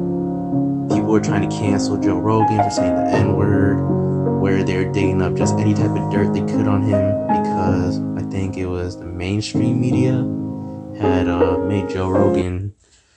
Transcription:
Already playing: C#2 G#2 C#3 F3
0.52 C#3
0.90 G#1 G#2
1.27 D#3
1.66 C4
2.02 D#4
2.40 G#5
2.59 F5
2.77 C4 D#5
3.13 F#1 F#2
3.51 C#3
3.89 F#3
4.26 A#3
5.02 F#3
5.40 G#1 G#2
5.78 D#3
6.16 G#3
6.53 C4
6.92 D#5
7.29 G#3 G#5
7.67 G#2 D#3 C4
9.54 G#2 D#3 C4
9.91 G#2 D#3 C4
11.03 C4 G#4
11.41 C#4 A#4
12.15 C#3 F3 G#3 F4 C5

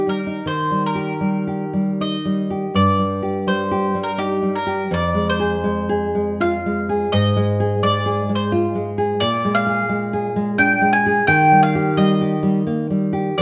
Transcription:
Already playing: D#3 D#4
0.07 G3 A#4
0.27 D#4
0.46 D#3 C5
0.71 G3
0.86 A#4
0.95 G4
1.21 G3
1.47 G4
1.73 G3
2.01 D#4 D#5
2.25 G3
2.50 G4
2.74 G2 D5
2.99 G3
3.23 G4
3.47 G3 C5
3.71 G4
3.95 G3
4.03 A#4
4.18 D#4 G4
4.42 G3
4.55 A#4
4.67 G4
4.91 F2 D5
5.15 G#3
5.29 C5
5.40 G#4
5.64 G#3
5.89 G#4
6.15 G#3
6.40 F4 F5
6.66 G#3
6.89 G#4
7.12 G#2 D#5
7.37 G#3
7.60 G#4
7.83 G#3 D5
8.06 G#4
8.29 G#3
8.35 C5
8.52 F4
8.75 G#3
8.98 G#4
9.20 A#2 D5
9.45 G#3
9.55 F5
9.67 G#4
9.89 G#3
10.13 G#4
10.36 G#3
10.58 D4 G5
10.81 G#3
10.93 G#5
11.06 G#4
11.27 D#3 G5
11.52 G3
11.63 F5
11.75 G4
11.97 G3 D#5
12.21 G4
12.43 G3
12.67 A#3
12.90 G3
13.13 G4
13.38 F2 D5

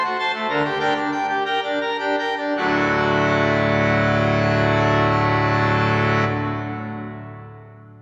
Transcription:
0.04 F#4
0.19 C5 A5
0.34 A3
0.49 D2 D3 A#4
0.65 G4
0.80 D4 A#4 G5
0.96 D4
1.12 G5
1.29 G4
1.45 A#4 G5
1.63 D4
1.81 A#4
1.99 D4 G4
2.19 A#4 G5
2.37 D4
2.56 D1 D2 A2 F#3 A3 D4 F#4

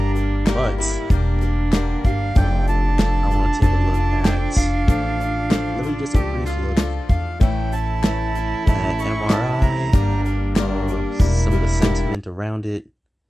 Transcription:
Already playing: G1 G2 D3 G3 A#3 D4 G4 A#4 D5 A#5
0.15 G3 A#3 G4 A#4, shaker
0.46 G2 D3 G3 A#3 D4 G4 A#4 D5, snare, clap, shaker
0.78 G3 A#3 E4 G4 A#4
1.09 E1 G3 A#3 D4 G4 A#4 D5, kick, shaker
1.14 A#4
1.41 G3 A#3 G4 A#4, shaker
1.72 G2 D3 G3 A#3 D4 G4 A#4 D5, snare, clap, shaker
1.76 A#4
2.04 G1 G3 A#3 G4 A#4 F5, kick, shaker
2.35 F1 F2 F3 A3 D4 F4 A4 D5 G5, kick, shaker
2.68 D4 F4 A4 A5, shaker
2.98 F3 A3 D4 F4 A4 D5, snare, clap, shaker
3.31 D4 F4 A4, shaker
3.62 F1 F3 A3 D4 F4 A4 D5 A5, kick, shaker
3.94 D4 F4 A4, shaker
4.24 F3 A3 D4 F4 A4 D5 G5, snare, clap, shaker
4.57 F1 F4 A4 F5, kick, shaker
4.61 D4
4.87 F1 A1 F3 A3 D4 F4 A4 D5, kick, shaker
5.20 D4 F4 A4, shaker
5.50 F3 A3 D4 A4 D5, snare, clap, shaker
5.54 F4 A4
5.83 D4 F4 A4, shaker
6.13 C#2 F3 A3 D4 F4 G4 A4 D5, kick, shaker
6.46 D4 F4 A4, shaker
6.76 F3 A3 D4 F4 A4 D5, snare, clap, shaker
7.09 E2 D4 F4 A4 F5, kick, shaker
7.40 A1 A2 E3 A3 C#4 E4 A4 C#5 E5 G5, kick, shaker
7.72 A3 C#4 E4 A4 A5, shaker
8.03 A2 E3 A3 C#4 E4 A4 C#5 E5, snare, clap, shaker
8.35 A3 C#4 E4 A4, shaker
8.66 A1 A3 C#4 E4 C#5 E5 A5, kick, shaker
8.70 A4
8.99 A3 C#4 E4 A4 C#6, shaker
9.30 A2 E3 A3 C#4 E4 A4 C#5 E5 A5, snare, clap, shaker
9.62 C#2 A3 C#4 E4 A#5, kick, shaker
9.93 G1 G2 D3 G3 A#3 D4 G4 A#4 D5, kick, shaker
10.25 G3 A#3 G4 A#4, shaker
10.56 G2 D3 G3 A#3 D4 G4 A#4 D5, snare, clap, shaker
10.88 G3 A#3 G4 A#4, shaker
11.19 E1 G3 A#3 D4 E4 G4 A#4 D5, kick, shaker
11.51 G3 A#3 G4 A#4, shaker
11.82 G2 D3 G3 A#3 D4 G4 A#4 D5, snare, clap, shaker

